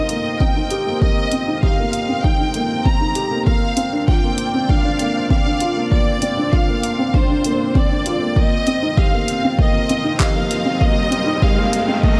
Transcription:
Already playing: A#3 C4 D#4 F4 G4 A#4 D#5
0.09 A#3, closed hi-hat
0.40 C4 G5, kick
0.56 D#4
0.70 G4, closed hi-hat
0.87 A#3
1.01 A#3 D#5, kick
1.32 C4, closed hi-hat
1.48 D#4
1.63 G4 F5, kick
1.79 A#3
1.93 closed hi-hat
2.09 C4
2.24 D#4 G5, kick
2.40 D#4
2.54 A#3, closed hi-hat
2.85 C4 A#5, kick
3.01 D#4
3.15 G4, closed hi-hat
3.31 A#3
3.45 A#3 C4 F5, kick
3.74 C4 D5, closed hi-hat
3.93 D4
4.08 F4 G5, kick
4.23 A#3
4.38 closed hi-hat
4.54 C4
4.69 D4 F5, kick
4.85 D4
4.99 A#3, closed hi-hat
5.30 C4 F5, kick
5.46 D4
5.60 F4, closed hi-hat
5.76 A#3
5.91 A#3 D5, kick
6.22 C4, closed hi-hat
6.37 D4
6.53 F4 F5, kick
6.68 A#3
6.83 closed hi-hat
6.99 C4
7.14 D4 C5, kick
7.30 D4
7.44 A#3, closed hi-hat
7.75 C4 D5, kick
7.91 D4
8.06 F4, closed hi-hat
8.21 A#3
8.36 A#3 D#5, kick, riser
8.51 F4
8.67 C4, closed hi-hat
8.82 D#4
8.97 G4 F5, kick
9.02 A#4
9.10 A#3 D#5
9.28 closed hi-hat
9.44 C4
9.59 A#3 D#5, kick
9.89 C4, closed hi-hat
10.04 D#4
10.19 G4 F5, kick, clap
10.35 A#3
10.51 closed hi-hat
10.65 C4
10.80 A#3 D#5, kick
11.11 C4, closed hi-hat
11.26 D#4
11.42 G4 F5, kick
11.56 A#3
11.73 closed hi-hat
11.88 C4
12.03 A#3 D#5, kick

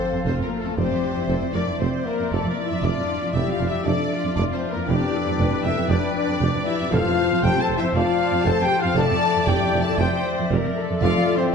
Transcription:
Already playing: F3 A3 C4 F4 A4 C5 F5 A5
0.00 C6
0.12 F2 A5
0.24 F1 F2 C4 F4 C5 C6
0.39 F2 A4 A#4
0.44 A#3
0.52 C5
0.58 A3 A4
0.64 F2 F4
0.75 F1 F2 F3 C4 G4 C5 D5 E5
0.91 F2 C4
1.04 D4
1.16 F2 E4
1.28 F1 F2 A4 C5
1.41 F2 D5
1.52 F1 F2 D4 A#4 D5 E5
1.67 F2 C6
1.78 F1 F2 C4 C5 E5
1.93 C6
2.05 A#3 A#4 E5
2.19 F2 C6
2.30 F1 F2 A3 A4 D5 E5
2.44 F2 A#4 C5
2.49 A#3 A#4
2.57 E4
2.65 E4 E5
2.70 F2 D4
2.81 F1 F2 F3 D4 F4 D5
2.96 F2 D4
3.08 E4
3.21 F2 A4
3.32 F1 F2 E4 G4 D5 E5
3.47 F2 F5
3.51 F4 F5
3.59 F1 F2 A5
3.67 E4 E5
3.72 F2 D6
3.82 F1 F2 D4 A4 D5 A5
4.10 F4 A5
4.23 F2 D6
4.35 F1 F2 D4 D5 A5
4.49 F2 C5 D5
4.53 C4 C5
4.61 A4
4.69 A#3 A#4
4.74 F2 E4
4.86 F1 F2 F3 D4 G4 B4 D5 G5
4.99 F2 B3
5.12 E4 A4
5.24 F2 G4
5.37 F1 F2 B4
5.50 F2 E5
5.63 F1 F2 E4 A4 E5 G5
5.75 F2 B5
5.89 F1 F2 D4 B4 D5 G5
6.02 B5
6.14 D4 D5 G5
6.28 F2 B5
6.40 F1 F2 D5 G5
6.53 F2 B4
6.65 E4 G4 E5
6.79 F2 E4
6.91 F1 F2 F3 F4 A4 C5 F5 A5
7.04 F2 C4
7.18 F4 C5
7.30 F2 A4
7.43 F1 F2 G4 C5 G5
7.56 F2 F5 A5
7.60 A4 A5
7.69 F1 F2 A5
7.76 E4 E5
7.82 F2 C6
7.94 F1 F2 F4 D5 F5 A5
8.08 C6
8.20 A5
8.32 F2
8.44 F1 F2 A4 C5 A5
8.59 F2 G4 G5
8.64 G5
8.73 A4
8.79 F4 F5
8.84 F2 F4
8.96 F1 F2 F3 A4 D5 E5 A5
9.10 F2 C4
9.23 D4
9.35 F2 E3
9.47 F1 F2 G4 C5 G5
9.61 F2 D5
9.73 F1 F2 G5
9.81 A4 A5
9.87 F2 C6
9.97 F1 F2 G4 C5 G5
10.13 C6
10.39 F2 C6
10.51 F1 F2 A#4
10.64 F2 C5
10.78 A4
10.90 F2 D4
11.01 F1 F2 F3 F4 D5 F5
11.16 F2 D4
11.29 E4
11.36 C4 C5
11.41 F2 A4

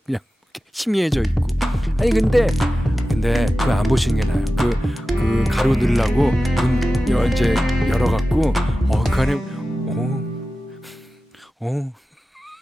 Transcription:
1.12 E1 B2 D3, kick, closed hi-hat
1.25 E3, finger snap
1.37 D3, kick
1.49 closed hi-hat
1.62 B3, finger snap, clap, closed hi-hat
1.74 kick
1.87 E3
1.94 A3 D4
1.99 kick, closed hi-hat
2.03 closed hi-hat
2.07 closed hi-hat
2.11 E4, finger snap, closed hi-hat
2.16 closed hi-hat
2.20 closed hi-hat
2.24 kick
2.27 kick
2.30 kick
2.33 D3, kick
2.49 finger snap, closed hi-hat
2.51 closed hi-hat
2.54 closed hi-hat
2.56 closed hi-hat
2.59 D4, kick, clap, closed hi-hat
2.76 G4
2.86 B1 D3, kick
2.98 finger snap, closed hi-hat
3.10 E1 D3, kick, closed hi-hat
3.35 B3, finger snap
3.48 kick, closed hi-hat
3.60 E3, clap, closed hi-hat
3.73 kick
3.85 E4, finger snap
3.97 kick, closed hi-hat
4.10 D1 D3, closed hi-hat
4.22 finger snap
4.34 D4, kick
4.47 closed hi-hat
4.59 D3, kick, clap, closed hi-hat
4.72 finger snap
4.84 D3, kick
4.96 closed hi-hat
5.09 F1 C3 G3 F4, finger snap, closed hi-hat
5.21 kick
5.34 F1 F3 G#3
5.46 G#3, kick, closed hi-hat
5.58 G#3 C5, finger snap, clap, closed hi-hat
5.71 kick
5.83 F1 F3
5.96 finger snap, closed hi-hat
5.98 finger snap
6.01 finger snap
6.03 finger snap
6.06 B3 F4 G#4, finger snap, closed hi-hat
6.20 kick
6.33 F3, kick
6.45 C4, finger snap, closed hi-hat
6.58 F3 B3, kick, clap, closed hi-hat
6.82 F4, finger snap
6.95 kick, closed hi-hat
7.07 F1 G#3 C4, closed hi-hat
7.26 kick
7.32 C5, finger snap
7.44 kick, closed hi-hat
7.57 F3, clap, closed hi-hat
7.69 finger snap
7.82 G#4, kick
7.94 closed hi-hat
8.06 F3, kick, closed hi-hat
8.19 finger snap
8.31 F4, kick
8.43 closed hi-hat
8.56 F3, finger snap, clap, closed hi-hat
8.68 kick
8.81 C2 F3
8.93 F3, kick, closed hi-hat
9.05 E1 B2 D3 G3, kick, snare, crash
9.13 E3
9.20 A3
9.28 D4
9.35 G4

